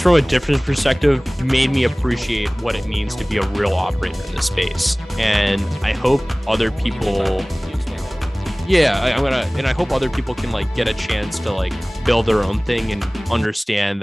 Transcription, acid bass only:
X:1
M:4/4
L:1/16
Q:"Swing 16ths" 1/4=125
K:Em
V:1 name="Acid bass" clef=bass
z E,, G,, z E,, G,, G,, E,, E, E, E,, G, E,, G, G,, D, | D,, B,, E,,, z E,, z G,, E, E,, B,, E,,, E,, E,, D,, E,, E, | E,, E,, G,, z E,, G,, G,, E,, E, E, E,, G, E,, G, G,, D, | D,, B,, E,,, z E,, z G,, E, E,, B,, E, E,, G, E, E,, E,, |
E,, E,, G,, z E,, G,, G,, E,, E, E, E,, G, E,, G, G,, D, | D,, B,, E,,, z E,, z G,, E, E,, B,, E,,, E,, E,, E, E,, E, | E,, E,, G,, z E,, G,, G,, E,, E, E, E,, G, E,, G, G,, D, |]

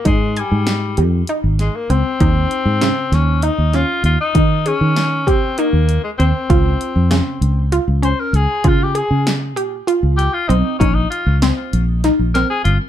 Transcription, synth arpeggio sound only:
X:1
M:7/8
L:1/8
Q:1/4=98
K:Dblyd
V:1 name="Synth arpeggio sound"
E a2 G E2 C | E2 D,2 E D2 | E A2 G E2 C | F2 D,2 F D2 |
F A2 G F2 C | E2 C2 E C2 |]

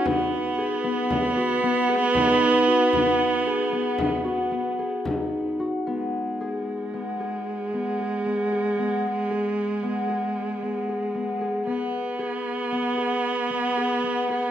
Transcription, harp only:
X:1
M:11/8
L:1/8
Q:1/4=114
K:G#m
V:1 name="Harp"
B,2 G B,2 F B, G D2 F | B,2 G B,2 F B, G D2 F | B,2 G2 B, G2 B, G B, G | B,2 G2 B, G2 B, G B, G |
B,2 G2 B, G2 B, G B, G |]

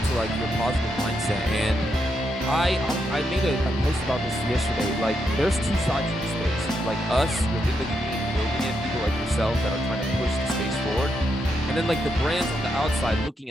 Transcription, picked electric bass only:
X:1
M:4/4
L:1/8
Q:1/4=126
K:Dm
V:1 name="Picked electric bass" clef=bass
D,,, D,,, D,,, D,,, D,,, D,,, D,,, D,, | C,,2 C,, C,, C,, C,, C,, ^C,, | D,,, D,,, D,,, D,,, D,,, D,,, D,,, G,,, | A,,,2 A,,, A,,, A,,, A,,, A,,, A,, |
D,,, D,,, D,,, D,,, D,,, D,,, D,,, D,, | C,,2 C,, C,, C,, C,, C,, C,, | D,,, D,,, D,,, D,,, D,,, D,,, D,,, ^G,,, |]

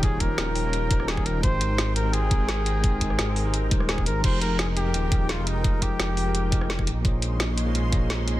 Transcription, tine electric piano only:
X:1
M:4/4
L:1/16
Q:1/4=171
K:Fm
V:1 name="Tine electric piano"
[E,EFGd]6- [E,EFGd] [E,EFGd]3 [E,EFGc] z4 z | [A,EGBc]6- [A,EGBc] [A,EGBc]3 [A,EGBc] z4 z | [A,EBcg]6- [A,EBcg] [A,EGBc]3 [A,EGBc] z4 z | [F,EGAB]6- [F,EGAB] [F,EGAB]3 [F,EGAB] z4 z |
[F,A,EGB]6- [F,A,EGB] [F,EGAB]3 [F,EGAB] z4 z | [B,FAcde]6- [B,FAcde] [B,FAcde]3 [B,FAcde] z4 z |]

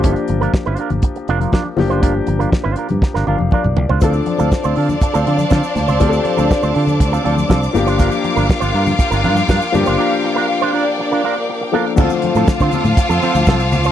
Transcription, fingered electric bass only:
X:1
M:4/4
L:1/16
Q:1/4=121
K:Gm
V:1 name="Fingered electric bass" clef=bass
G,,,2 G,,,2 z G,,, z G,,, z2 F,,,2 z2 ^F,,,2 | G,,,2 G,,,2 z G,,, z G,, z G,,, G,,, F,,, z =B,,, C,, ^C,, | D,,2 z D,, z D,, D,2 z D,, D,2 D, z D,, ^C,, | D,,2 z D,, z D,, D,2 D,,2 D,,2 C,,2 G,,,2- |
G,,,2 z G,,, z G,,, G,,2 z G,,, G,,2 G,, z G,, ^F,,, | z16 | D,, z2 A,, z D, z A,, z F,, z D,, C,,2 ^C,,2 |]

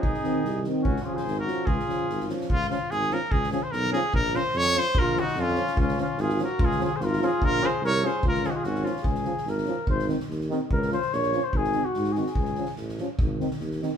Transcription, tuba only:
X:1
M:2/4
L:1/8
Q:"Swing 16ths" 1/4=146
K:Db
V:1 name="Tuba" clef=bass
A,,, z C,,2 | D,, z A,,,2 | D,, z A,,,2 | D,,2 A,,,2 |
D,,2 _C,,2 | B,,,2 F,,2 | B,,,2 F,,2 | D,,2 A,,,2 |
D,,2 A,,,2 | B,,,2 C,,2 | D,,2 A,,,2 | D,,2 A,,,2 |
A,,,2 E,,2 | D,,2 B,,,2 | A,,,2 A,,2 | D,,2 =A,,,2 |
A,,,2 E,,2 |]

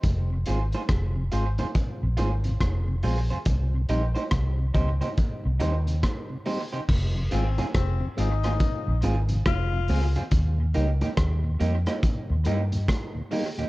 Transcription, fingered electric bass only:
X:1
M:4/4
L:1/16
Q:"Swing 16ths" 1/4=70
K:Fm
V:1 name="Fingered electric bass" clef=bass
F,,,2 A,,, z F,,,2 A,,, z2 B,,, A,,,2 F,,,2 B,,, z | C,,2 B,,, z C,,2 D,, z2 C,, E,,2 z4 | F,,,2 A,,, z F,,, z A,,,2 z B,,, A,,,2 F,,,2 D,, z | E,,2 D,, z E,,2 F,, z2 E,, G,,2 z4 |]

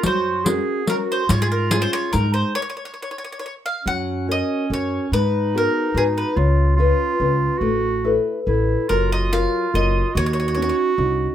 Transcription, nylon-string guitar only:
X:1
M:3/4
L:1/8
Q:1/4=143
K:Db
V:1 name="Nylon-string guitar"
G,2 [DGB]2 [DGB]2 | A,2 [DFA]2 A,2 | z6 | [K:F#] F,2 [FAc]2 [FAc]2 |
G,2 [B,FG]2 [FGB]2 | C,2 [CEB]2 [CEB]2 | =A,2 [=E=AB]2 [EAB]2 | F,2 [F,EA]2 [F,EA]2 |
D,2 [CDF]2 [CDF]2 |]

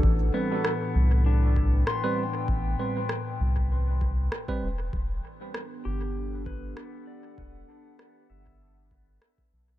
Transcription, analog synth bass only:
X:1
M:4/4
L:1/8
Q:"Swing 16ths" 1/4=98
K:Ador
V:1 name="Analog synth bass" clef=bass
A,,, z2 C,,3 z2 | A,,, z2 C,,3 z E,,, | E,,, z2 G,,,3 z2 | E,,, z2 G,,,3 z B,,, |]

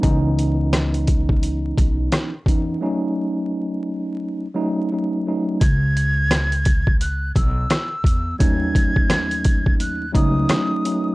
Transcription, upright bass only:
X:1
M:4/4
L:1/8
Q:"Swing 16ths" 1/4=86
K:C#m
V:1 name="Upright bass" clef=bass
C,,4- C,, B,,, z E,, | z8 | C,,4- C,, B,,, z E,, | D,,4- D,, C,, z2 |]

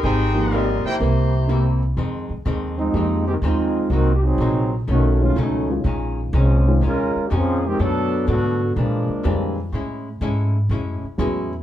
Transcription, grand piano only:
X:1
M:4/4
L:1/8
Q:"Swing" 1/4=124
K:Fm
V:1 name="Grand piano"
z [F,B,EG]3 [B,C=EB] z [B,CEG] z | z4 [F,B,EG] z3 | z4 z [^D,A,^CF] z [D,A,CF]- | [^D,A,^CF]2 z [E,A,_DF] z4 |
z6 [=D,G,CF] z | z6 [_G,_C=E^G] z |]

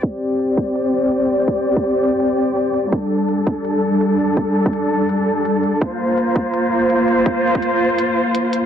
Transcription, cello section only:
X:1
M:4/4
L:1/8
Q:"Swing 16ths" 1/4=166
K:Gm
V:1 name="Cello section"
[CGd]8- | [CGd]8 | [G,DA]8- | [G,DA]8 |
[B,Fc]8- | [B,Fc]8 |]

